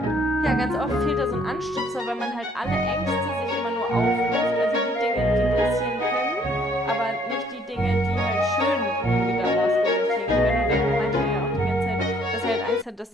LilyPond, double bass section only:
\new Staff \with { instrumentName = "Double bass section" } { \clef bass \time 3/4 \key fis \major \tempo 4 = 141 b,,4 cis,4 cis,4 | fis,,4 r2 | fis,,4 r2 | ais,,4 r2 |
b,,4 r2 | cis,4 r2 | fis,,4 r2 | ais,,4 r2 |
b,,4 cis,4 cis,4 | fis,,4 r2 | }